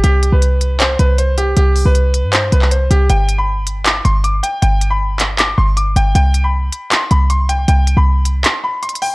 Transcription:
<<
  \new Staff \with { instrumentName = "Grand piano" } { \time 4/4 \key g \phrygian \tempo 4 = 157 g'8. b'4~ b'16 c''8 b'8 c''8 g'8 | g'8. b'4~ b'16 c''8 b'8 c''8 g'8 | g''8. b''4~ b''16 d'''8 c'''8 d'''8 g''8 | g''8. b''4~ b''16 d'''8 c'''8 d'''8 g''8 |
g''8. b''4~ b''16 c'''8 b''8 c'''8 g''8 | g''8. b''4~ b''16 c'''8 b''8 c'''8 g''8 | }
  \new Staff \with { instrumentName = "808-style bass" } { \clef bass \time 4/4 \key g \phrygian c,8. c,4.~ c,16 c,4. | c,8. c,4 g,8. c,4 c,8 | g,,2~ g,,8 g,,4 r8 | g,,2~ g,,8 g,,4 g,,8 |
c,4. r4 c,4. | c,8. c,4~ c,16 r2 | }
  \new DrumStaff \with { instrumentName = "Drums" } \drummode { \time 4/4 hh8 hh8 hh8 hh8 <hc hh>8 hh8 hh8 hh8 | hh8 hho8 hh8 hh8 <hc hh>8 hh16 hc16 hh8 hh8 | hh8 hh8 r8 hh8 <hc hh>8 hh8 hh8 hh8 | hh8 hh8 r8 <hc hh>8 <hc hh>4 hh8 hh8 |
hh8 hh8 r8 hh8 <hc hh>8 hh8 hh8 hh8 | hh8 hh8 r8 hh8 <hc hh>4 \tuplet 3/2 { hh16 hh16 hh16 hho16 r16 r16 } | }
>>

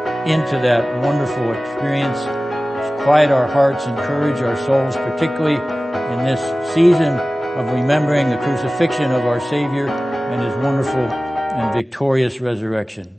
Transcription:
<<
  \new Staff \with { instrumentName = "Upright piano" } { \time 4/4 \key b \major \tempo 4 = 122 << { r1 | r1 | r1 | r1 |
r2. <dis'' ais''>8 <fis'' b''>8~ | <fis'' b''>8 r2. <gis' cis''>8 | } \\ { <dis' fis' b' fis''>8 <dis' fis' b' cis''>8 <dis' fis' b' fis''>8 <dis' fis' b' dis''>8 <dis' fis' b' fis''>8 <dis' fis' b' dis''>8 <dis' fis' b' dis''>8 <dis' fis' b' fis''>8 | <cis' gis' ais' fis''>8 <cis' gis' ais' fis''>8 <cis' gis' ais' gis''>8 <cis' gis' ais' e''>8 <cis' gis' ais' dis''>8 <cis' gis' ais' fis''>8 <cis' gis' ais' fis''>8 <cis' gis' ais' fis''>8 | <b gis' ais' dis''>8 <b gis' ais' dis''>8 <b gis' ais' fis''>8 <b gis' ais' dis''>8 <b gis' ais' dis''>8 <b gis' ais' dis''>8 <b gis' ais' dis''>8 <b gis' ais' dis''>8 | <e' gis' b' fis''>8 <e' gis' b' fis''>8 <e' gis' b' fis''>8 <e' gis' b' dis''>8 <e' gis' b' fis''>8 <e' gis' b' fis''>8 <e' gis' b' fis''>8 <e' gis' b' fis''>8 |
<dis' fis' b' fis''>8 <dis' fis' b' fis''>8 <dis' fis' b' cis''>8 <dis' fis' b' fis''>8 <dis' fis' b' dis''>8 <dis' fis' b' fis''>8 r4 | <cis' gis' ais' fis''>8 <cis' gis' ais' fis''>8 <cis' gis' ais' fis''>8 <cis' gis' ais' fis''>8 <dis' g' ais' g''>8 <dis' g' ais' g''>8 <dis' g' ais' g''>8 <dis' g' ais' ais''>8 | } >> }
  \new Staff \with { instrumentName = "Upright piano" } { \clef bass \time 4/4 \key b \major <b,, b,>1 | <ais,, ais,>1 | <gis,, gis,>1 | <gis,, gis,>1 |
<b,, b,>1 | <ais,, ais,>2 <dis, dis>2 | }
>>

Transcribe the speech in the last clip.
into that wonderful experience. Quiet our hearts, encourage our souls, particularly in this season of remembering the crucifixion of our Savior and His wonderful and victorious resurrection.